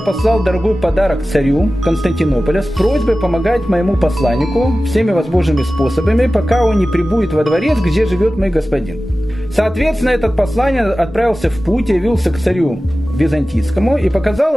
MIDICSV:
0, 0, Header, 1, 4, 480
1, 0, Start_track
1, 0, Key_signature, 4, "major"
1, 0, Tempo, 468750
1, 911, Time_signature, 4, 2, 24, 8
1, 14726, End_track
2, 0, Start_track
2, 0, Title_t, "Synth bell"
2, 0, Program_c, 0, 98
2, 0, Note_on_c, 0, 85, 89
2, 185, Note_off_c, 0, 85, 0
2, 192, Note_on_c, 0, 83, 81
2, 420, Note_off_c, 0, 83, 0
2, 1871, Note_on_c, 0, 87, 79
2, 2322, Note_off_c, 0, 87, 0
2, 2834, Note_on_c, 0, 85, 100
2, 4232, Note_off_c, 0, 85, 0
2, 4271, Note_on_c, 0, 83, 90
2, 4499, Note_off_c, 0, 83, 0
2, 4511, Note_on_c, 0, 81, 85
2, 4739, Note_off_c, 0, 81, 0
2, 5707, Note_on_c, 0, 85, 86
2, 6160, Note_off_c, 0, 85, 0
2, 6677, Note_on_c, 0, 87, 103
2, 7593, Note_off_c, 0, 87, 0
2, 7642, Note_on_c, 0, 85, 86
2, 7865, Note_off_c, 0, 85, 0
2, 7873, Note_on_c, 0, 83, 82
2, 8100, Note_off_c, 0, 83, 0
2, 9553, Note_on_c, 0, 87, 74
2, 10003, Note_off_c, 0, 87, 0
2, 10516, Note_on_c, 0, 85, 98
2, 11913, Note_off_c, 0, 85, 0
2, 11952, Note_on_c, 0, 83, 83
2, 12180, Note_off_c, 0, 83, 0
2, 12191, Note_on_c, 0, 81, 81
2, 12419, Note_off_c, 0, 81, 0
2, 13386, Note_on_c, 0, 85, 78
2, 13840, Note_off_c, 0, 85, 0
2, 14355, Note_on_c, 0, 87, 98
2, 14726, Note_off_c, 0, 87, 0
2, 14726, End_track
3, 0, Start_track
3, 0, Title_t, "Ambient pad"
3, 0, Program_c, 1, 92
3, 0, Note_on_c, 1, 54, 78
3, 0, Note_on_c, 1, 59, 74
3, 0, Note_on_c, 1, 63, 77
3, 0, Note_on_c, 1, 69, 87
3, 891, Note_off_c, 1, 54, 0
3, 892, Note_off_c, 1, 69, 0
3, 911, Note_on_c, 1, 52, 82
3, 913, Note_on_c, 1, 68, 89
3, 2790, Note_off_c, 1, 63, 0
3, 2792, Note_off_c, 1, 59, 0
3, 2812, Note_off_c, 1, 52, 0
3, 2813, Note_off_c, 1, 68, 0
3, 2834, Note_on_c, 1, 61, 76
3, 2834, Note_on_c, 1, 69, 92
3, 2835, Note_on_c, 1, 54, 82
3, 2836, Note_on_c, 1, 59, 76
3, 4734, Note_off_c, 1, 54, 0
3, 4734, Note_off_c, 1, 59, 0
3, 4734, Note_off_c, 1, 69, 0
3, 4752, Note_on_c, 1, 52, 81
3, 4752, Note_on_c, 1, 63, 74
3, 4752, Note_on_c, 1, 71, 93
3, 6634, Note_off_c, 1, 61, 0
3, 6653, Note_off_c, 1, 52, 0
3, 6653, Note_off_c, 1, 71, 0
3, 6673, Note_on_c, 1, 54, 82
3, 6673, Note_on_c, 1, 59, 75
3, 6673, Note_on_c, 1, 69, 89
3, 8553, Note_off_c, 1, 63, 0
3, 8573, Note_off_c, 1, 54, 0
3, 8573, Note_off_c, 1, 59, 0
3, 8573, Note_off_c, 1, 69, 0
3, 8591, Note_on_c, 1, 59, 71
3, 8591, Note_on_c, 1, 63, 73
3, 8591, Note_on_c, 1, 68, 87
3, 8592, Note_on_c, 1, 52, 77
3, 10492, Note_off_c, 1, 52, 0
3, 10492, Note_off_c, 1, 63, 0
3, 10492, Note_off_c, 1, 68, 0
3, 10510, Note_on_c, 1, 61, 72
3, 10511, Note_on_c, 1, 54, 82
3, 10511, Note_on_c, 1, 69, 85
3, 12393, Note_off_c, 1, 59, 0
3, 12412, Note_off_c, 1, 54, 0
3, 12412, Note_off_c, 1, 69, 0
3, 12433, Note_on_c, 1, 52, 77
3, 12433, Note_on_c, 1, 63, 75
3, 12434, Note_on_c, 1, 71, 85
3, 14312, Note_off_c, 1, 61, 0
3, 14333, Note_off_c, 1, 52, 0
3, 14333, Note_off_c, 1, 71, 0
3, 14350, Note_on_c, 1, 69, 89
3, 14351, Note_on_c, 1, 54, 80
3, 14351, Note_on_c, 1, 59, 73
3, 14726, Note_off_c, 1, 54, 0
3, 14726, Note_off_c, 1, 59, 0
3, 14726, Note_off_c, 1, 63, 0
3, 14726, Note_off_c, 1, 69, 0
3, 14726, End_track
4, 0, Start_track
4, 0, Title_t, "808-style bass"
4, 0, Program_c, 2, 38
4, 0, Note_on_c, 2, 47, 98
4, 174, Note_off_c, 2, 47, 0
4, 192, Note_on_c, 2, 35, 108
4, 883, Note_off_c, 2, 35, 0
4, 911, Note_on_c, 2, 28, 109
4, 1602, Note_off_c, 2, 28, 0
4, 1632, Note_on_c, 2, 32, 113
4, 2112, Note_on_c, 2, 40, 100
4, 2127, Note_off_c, 2, 32, 0
4, 2340, Note_off_c, 2, 40, 0
4, 2352, Note_on_c, 2, 27, 107
4, 2812, Note_off_c, 2, 27, 0
4, 2831, Note_on_c, 2, 33, 113
4, 3990, Note_off_c, 2, 33, 0
4, 4031, Note_on_c, 2, 33, 110
4, 4723, Note_off_c, 2, 33, 0
4, 4751, Note_on_c, 2, 37, 106
4, 5112, Note_on_c, 2, 49, 103
4, 5128, Note_off_c, 2, 37, 0
4, 5454, Note_off_c, 2, 49, 0
4, 5470, Note_on_c, 2, 37, 106
4, 6162, Note_off_c, 2, 37, 0
4, 6191, Note_on_c, 2, 37, 107
4, 6551, Note_on_c, 2, 39, 104
4, 6567, Note_off_c, 2, 37, 0
4, 6665, Note_off_c, 2, 39, 0
4, 6672, Note_on_c, 2, 35, 106
4, 7512, Note_on_c, 2, 47, 99
4, 7527, Note_off_c, 2, 35, 0
4, 7854, Note_off_c, 2, 47, 0
4, 7872, Note_on_c, 2, 35, 108
4, 8563, Note_off_c, 2, 35, 0
4, 8592, Note_on_c, 2, 28, 101
4, 9283, Note_off_c, 2, 28, 0
4, 9312, Note_on_c, 2, 32, 101
4, 9793, Note_on_c, 2, 40, 96
4, 9808, Note_off_c, 2, 32, 0
4, 10020, Note_off_c, 2, 40, 0
4, 10032, Note_on_c, 2, 27, 103
4, 10493, Note_off_c, 2, 27, 0
4, 10512, Note_on_c, 2, 33, 101
4, 11671, Note_off_c, 2, 33, 0
4, 11712, Note_on_c, 2, 33, 101
4, 12403, Note_off_c, 2, 33, 0
4, 12432, Note_on_c, 2, 37, 99
4, 12792, Note_on_c, 2, 49, 99
4, 12807, Note_off_c, 2, 37, 0
4, 13134, Note_off_c, 2, 49, 0
4, 13151, Note_on_c, 2, 37, 99
4, 13843, Note_off_c, 2, 37, 0
4, 13870, Note_on_c, 2, 37, 108
4, 14231, Note_on_c, 2, 39, 93
4, 14246, Note_off_c, 2, 37, 0
4, 14345, Note_off_c, 2, 39, 0
4, 14352, Note_on_c, 2, 35, 103
4, 14726, Note_off_c, 2, 35, 0
4, 14726, End_track
0, 0, End_of_file